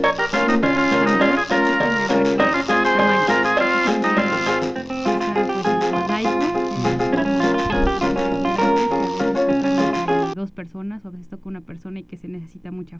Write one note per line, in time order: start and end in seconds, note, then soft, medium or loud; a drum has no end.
0.04 0.51 A#1 loud
0.04 0.09 A#4 medium
0.04 0.10 C#5 loud
0.04 cowbell loud
0.04 high conga soft
0.04 long guiro medium
0.18 0.23 G4 medium
0.18 0.26 A#4 medium
0.33 0.46 C#4 medium
0.33 0.54 C#4 medium
0.33 0.47 F4 medium
0.33 0.54 F4 medium
0.33 0.54 A#4 medium
0.33 cowbell medium
0.33 high conga medium
0.33 short guiro medium
0.48 0.53 C4 medium
0.48 0.55 D#4 medium
0.48 short guiro medium
0.62 0.86 C#2 medium
0.62 0.75 C#4 medium
0.62 0.76 F4 medium
0.62 cowbell medium
0.62 high conga soft
0.62 low conga medium
0.62 long guiro medium
0.76 1.04 C#4 medium
0.76 1.05 F4 medium
0.91 1.21 C#2 medium
0.91 1.13 C#4 medium
0.91 1.13 F4 medium
0.91 1.13 A#4 medium
0.91 cowbell medium
0.91 high conga medium
0.91 low conga medium
0.91 short guiro medium
1.06 1.19 C4 medium
1.06 1.22 D#4 medium
1.06 short guiro medium
1.20 1.68 A#1 loud
1.20 1.34 C#4 medium
1.20 1.35 F4 medium
1.20 cowbell loud
1.20 high conga soft
1.20 long guiro medium
1.35 1.40 F4 medium
1.35 1.44 G#4 medium
1.50 1.71 C#4 medium
1.50 2.05 F4 medium
1.50 1.72 F4 medium
1.50 1.72 A#4 medium
1.50 2.06 A#4 medium
1.50 cowbell medium
1.50 high conga medium
1.50 short guiro medium
1.65 short guiro medium
1.80 2.04 C#2 medium
1.80 cowbell medium
1.80 high conga soft
1.80 low conga medium
1.80 long guiro medium
2.09 2.40 C#2 medium
2.09 2.30 C#4 medium
2.09 2.30 F4 medium
2.09 2.31 A#4 loud
2.09 cowbell medium
2.09 high conga medium
2.09 low conga medium
2.09 short guiro medium
2.25 short guiro medium
2.38 2.86 F1 loud
2.38 2.53 C4 medium
2.38 2.53 D#4 loud
2.38 cowbell loud
2.38 high conga soft
2.38 low conga medium
2.38 long guiro medium
2.54 2.60 C#4 medium
2.54 2.61 F4 medium
2.68 2.89 C4 medium
2.68 2.89 F4 medium
2.68 2.84 F4 medium
2.68 2.89 G#4 medium
2.68 2.83 G#4 loud
2.68 cowbell medium
2.68 high conga medium
2.68 short guiro medium
2.85 2.98 G#4 medium
2.85 2.98 C5 loud
2.85 short guiro medium
2.99 3.22 G#1 loud
2.99 3.27 G#4 medium
2.99 3.27 C5 loud
2.99 cowbell medium
2.99 high conga soft
2.99 low conga medium
2.99 long guiro medium
3.27 3.57 G#1 medium
3.27 3.48 C4 medium
3.27 3.49 F4 medium
3.27 3.43 F4 medium
3.27 3.49 G#4 medium
3.27 3.43 A#4 medium
3.27 cowbell medium
3.27 high conga medium
3.27 short guiro medium
3.43 3.58 F4 medium
3.43 3.58 G#4 medium
3.43 short guiro medium
3.57 4.05 F1 loud
3.57 3.86 C4 medium
3.57 3.87 F4 loud
3.57 cowbell loud
3.57 high conga soft
3.57 long guiro medium
3.87 4.08 C4 medium
3.87 4.08 F4 medium
3.87 4.08 G#4 medium
3.87 cowbell medium
3.87 high conga medium
3.87 short guiro medium
4.02 4.17 C4 medium
4.02 4.18 D#4 medium
4.02 high conga medium
4.02 short guiro medium
4.16 4.40 G#1 medium
4.16 4.59 C4 medium
4.16 4.59 F4 medium
4.16 cowbell medium
4.16 high conga medium
4.16 long guiro medium
4.32 low conga medium
4.46 4.70 G#1 medium
4.46 4.68 C4 medium
4.46 4.68 F4 medium
4.46 4.68 G#4 medium
4.46 cowbell medium
4.46 short guiro medium
4.62 low conga medium
4.62 short guiro medium
4.76 5.36 F1 medium
4.76 4.81 C4 medium
4.76 high conga soft
4.76 long guiro medium
4.90 5.06 C4 medium
5.05 5.16 C4 medium
5.05 5.19 F4 medium
5.05 5.16 F4 medium
5.05 5.17 G#4 medium
5.05 high conga medium
5.05 short guiro medium
5.20 5.35 F4 medium
5.20 short guiro medium
5.35 5.59 C2 medium
5.35 5.46 C4 medium
5.35 5.46 F4 medium
5.35 5.41 G#4 medium
5.35 5.46 G#4 medium
5.35 high conga soft
5.35 long guiro medium
5.49 5.63 G4 medium
5.64 5.77 G#1 medium
5.64 5.70 C4 medium
5.64 5.71 F4 medium
5.64 5.92 G#4 medium
5.64 5.71 G#4 medium
5.64 high conga medium
5.64 short guiro medium
5.81 5.96 C4 medium
5.81 5.96 F4 medium
5.81 5.97 G#4 medium
5.81 short guiro medium
5.93 6.55 F1 medium
5.93 6.08 F4 medium
5.93 high conga soft
5.93 long guiro medium
6.09 6.14 F4 medium
6.25 6.35 C4 medium
6.25 6.95 F4 medium
6.25 6.35 F4 medium
6.25 6.35 G#4 medium
6.25 high conga medium
6.25 short guiro medium
6.41 short guiro medium
6.54 6.78 C2 loud
6.54 6.64 C4 medium
6.54 6.65 F4 medium
6.54 6.65 G#4 medium
6.54 high conga soft
6.54 long guiro medium
6.84 6.96 G#1 medium
6.84 6.89 C4 medium
6.84 6.89 F4 medium
6.84 6.89 G#4 medium
6.84 high conga medium
6.84 short guiro medium
6.99 7.13 C4 medium
6.99 7.14 F4 medium
6.99 7.14 G#4 medium
6.99 short guiro medium
7.13 7.72 A#1 medium
7.13 7.16 C#4 medium
7.13 long guiro medium
7.17 7.24 C#4 medium
7.17 7.21 E4 medium
7.25 7.40 C#4 medium
7.40 7.53 C#4 medium
7.40 7.53 F4 medium
7.40 7.54 A#4 medium
7.40 high conga medium
7.40 short guiro medium
7.54 7.70 F4 medium
7.54 short guiro medium
7.70 7.96 F2 loud
7.70 7.83 C#4 medium
7.70 7.83 F4 medium
7.70 7.86 G#4 medium
7.70 7.83 A#4 medium
7.70 high conga soft
7.70 long guiro medium
7.87 8.01 G4 medium
8.01 8.14 C#2 medium
8.01 8.08 C#4 medium
8.01 8.06 F4 medium
8.01 8.08 F4 medium
8.01 8.08 A#4 medium
8.01 high conga medium
8.01 short guiro medium
8.16 8.32 C#4 medium
8.16 8.47 C#4 medium
8.16 8.32 F4 medium
8.16 8.32 A#4 medium
8.16 short guiro medium
8.32 8.91 A#1 medium
8.32 high conga soft
8.32 long guiro medium
8.45 8.58 F4 medium
8.58 8.72 C#4 medium
8.58 8.72 F4 medium
8.58 9.30 A#4 medium
8.58 high conga medium
8.58 short guiro medium
8.62 8.72 A#4 medium
8.76 short guiro medium
8.91 9.15 F2 loud
8.91 9.01 C#4 medium
8.91 9.01 F4 medium
8.91 9.01 G#4 medium
8.91 high conga soft
8.91 long guiro medium
9.19 9.32 C#2 medium
9.19 9.25 C#4 medium
9.19 9.25 F4 medium
9.19 9.25 A#4 medium
9.19 high conga medium
9.19 short guiro medium
9.35 9.50 C#4 medium
9.35 9.50 F4 medium
9.35 9.50 C#5 medium
9.35 short guiro medium
9.49 10.09 C#2 medium
9.49 9.63 C#4 medium
9.49 high conga soft
9.49 long guiro medium
9.64 9.80 C#4 medium
9.78 9.90 C#4 medium
9.78 9.92 F4 medium
9.78 9.90 F4 medium
9.78 9.90 G#4 medium
9.78 high conga medium
9.78 short guiro medium
9.93 10.08 F4 medium
9.93 short guiro medium
10.08 10.33 G#1 medium
10.08 10.19 C#4 medium
10.08 10.20 F4 medium
10.08 10.23 G#4 medium
10.08 10.20 G#4 medium
10.08 high conga soft
10.08 long guiro medium
10.23 10.34 G4 medium